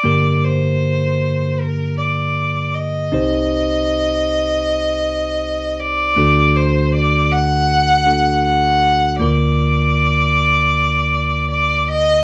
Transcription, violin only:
\new Staff \with { instrumentName = "Violin" } { \time 4/4 \key g \minor \tempo 4 = 79 d''8 c''4. bes'8 d''4 ees''8~ | ees''2.~ ees''8 d''8~ | d''8 c''8 d''8 fis''4. fis''4 | d''2. d''8 ees''8 | }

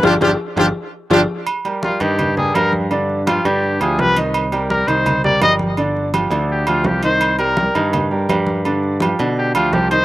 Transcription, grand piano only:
\new Staff \with { instrumentName = "Grand piano" } { \time 4/4 \key g \phrygian \tempo 4 = 167 <d' f' g'>8 <d' f' g'>8 r8 <d' f' g'>8 r4 <d' f' g'>8 r8 | r8 <g g' bes'>8 <g g' bes'>8 <ees ees' ees''>4 <g g' bes'>8 <g g' bes'>4 | <d d' d''>4 <f f' g'>8 <d d' d''>4 <f f' g'>8 <f f' g'>8 <ees ees' ees''>8~ | <ees ees' ees''>8 <g g' bes'>8 <g g' bes'>8 <ees ees' ees''>4 <g g' bes'>8 <g g' bes'>4 |
<d d' d''>4 <f f' g'>8 <d d' d''>4 <f f' g'>8 <f f' g'>8 <ees ees' ees''>8~ | <ees ees' ees''>8 <g g' bes'>8 <g g' bes'>8 <ees ees' ees''>4 <g g' bes'>8 <g g' bes'>4 | <d d' d''>4 <f f' g'>8 <d d' d''>4 <f f' g'>8 <f f' g'>8 <ees ees' ees''>8 | }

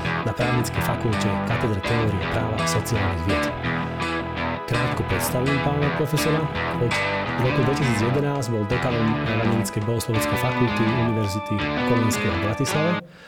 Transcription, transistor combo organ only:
\new Staff \with { instrumentName = "Transistor combo organ" } { \time 4/4 \key e \major \tempo 4 = 166 <e' gis' b'>1 | <e' gis' b'>1~ | <e' gis' b'>1 | <e' gis' b'>1~ |
<e' gis' b'>1 | \key e \mixolydian <e' gis' b'>1~ | <e' gis' b'>1 | <d' d'' a''>1~ |
<d' d'' a''>1 | }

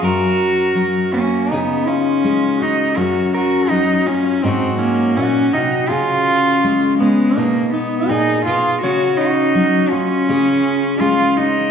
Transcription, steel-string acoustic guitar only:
\new Staff \with { instrumentName = "Steel-string acoustic guitar" } { \clef bass \time 4/4 \key fis \major \tempo 4 = 82 << { cis'4. cis'8 <dis' gis'>4. dis'8 | cis'4. cis'8 <dis' fis'>2 | cis'4. cis'8 dis'2 | cis'4. cis'8 <cis' gis'>4. cis'8 | } \\ { fis,4 fis4 cis4 gis4 | fis,4 fis4 gis,4 ais,8 bis,8 | cis4 gis4 b,4 ais,8 b,8 | cis4 fis4 cis4 gis4 | } >> }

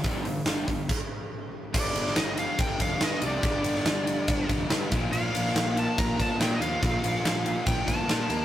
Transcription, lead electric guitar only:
\new Staff \with { instrumentName = "Lead electric guitar" } { \time 4/4 \key g \minor \tempo 4 = 142 r1 | d''4 ees''8 f''8 g''8 f''8 ees''8 d''8~ | d''2~ d''8 r4. | f''4. a''8 bes''8 a''8 \tuplet 3/2 { g''8 ees''16 f''8.~ } |
f''2 g''8 a''4. | }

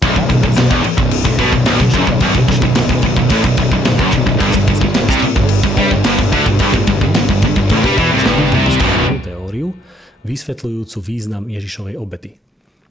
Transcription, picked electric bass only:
\new Staff \with { instrumentName = "Picked electric bass" } { \clef bass \time 4/4 \key g \major \tempo 4 = 109 b,,,16 b,,,16 b,,,16 b,,,16 b,,,16 e,,16 r16 b,,,8 b,,,16 b,,16 b,,,16 b,,,16 b,,,16 fis,,16 b,,,16 | b,,,16 b,,,16 b,,,16 b,,,16 b,,,16 b,,,16 b,,,16 b,,,16 a,,16 b,,,16 b,,,16 b,,,16 b,,,16 fis,,16 b,,,16 b,,,16 | g,,16 g,,16 g,,16 g,,16 g,,16 c,16 r16 g,,8 g,,16 g,16 g,,16 g,,16 g,,16 d,16 g,,16 | g,,16 g,,16 g,,16 g,,16 g,,16 g,,16 g,,16 g,,16 a,,16 g,16 e,16 c,16 g,,8 c,8 |
b,,,8 r2. r8 | }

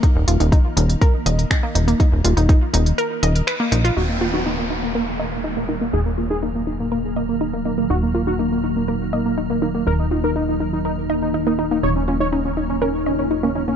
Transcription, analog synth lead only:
\new Staff \with { instrumentName = "Analog synth lead" } { \time 4/4 \key ees \minor \tempo 4 = 122 r1 | r1 | ges'16 bes16 bes16 ges'16 bes16 bes16 r16 bes16 bes16 r16 bes16 bes16 r16 bes16 bes16 bes16 | aes'16 bes16 bes16 aes'16 bes16 bes16 r16 bes16 bes16 r16 bes16 bes16 r16 bes16 bes16 bes16 |
ges'16 bes16 bes16 ges'16 bes16 bes16 r16 bes16 bes16 r16 bes16 bes16 r16 bes16 bes16 bes16 | bes'16 ees'16 ees'16 bes'16 ees'16 ees'16 r16 ees'16 ees'16 r16 ees'16 ees'16 r16 ees'16 ees'16 ees'16 | des''16 des'16 des'16 des''16 des'16 des'16 r16 des'16 des'16 r16 des'16 des'16 r16 des'16 des'16 des'16 | }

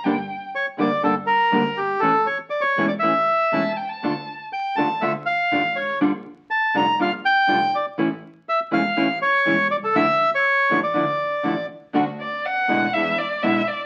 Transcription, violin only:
\new Staff \with { instrumentName = "Violin" } { \time 4/4 \key d \minor \tempo 4 = 121 g''8. r2. r16 | r2. a''8 g''16 a''16~ | a''8. r2. r16 | r1 |
r1 | r1 | \key d \major r8 d''8 fis''4 e''8 d''8 e''8 d''8 | }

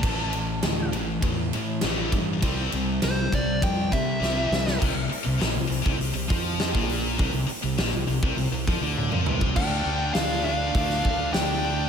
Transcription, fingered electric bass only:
\new Staff \with { instrumentName = "Fingered electric bass" } { \clef bass \time 4/4 \key bes \lydian \tempo 4 = 101 a,,4 d,8 a,,8 e,8 a,8 a,,8 g,8 | c,8 c,8 c,8 c,8 f,8 c8 c,8 c,8 | c,16 c,16 r16 c,16 bes,,16 c,16 c,16 c,16 c,16 c,16 f,8. bes,,8. | c,16 c,16 r16 c,16 bes,,16 c,16 c,16 c,16 c,16 c,16 f,16 d,8 f,16 c,8 |
d,8 d,8 d,4 d,8 d,8 d,4 | }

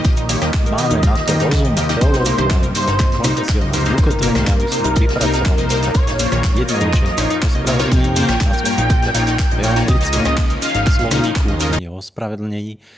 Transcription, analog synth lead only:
\new Staff \with { instrumentName = "Analog synth lead" } { \time 4/4 \key c \phrygian \tempo 4 = 122 ees''1 | c''4. c''4. r4 | bes'1 | des''4. ees''4. r4 |
g''1 | ees''4. f''4. r4 | }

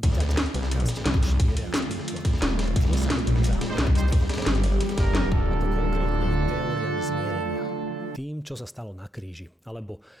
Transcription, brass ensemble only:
\new Staff \with { instrumentName = "Brass ensemble" } { \time 4/4 \key d \phrygian \tempo 4 = 176 r1 | r1 | r2 r8. <ees' g' c''>16 r8 <ees' g' c''>16 r16 | r2 r8 <d' g' bes'>4 <d' f' a'>8~ |
<d' f' a'>1~ | <d' f' a'>1 | }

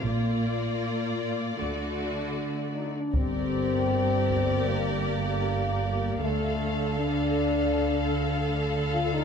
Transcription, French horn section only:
\new Staff \with { instrumentName = "French horn section" } { \time 4/4 \key g \minor \tempo 4 = 78 r2. r8 ees'16 d'16 | c'2 bes2 | a4 d'2 r8 f'16 ees'16 | }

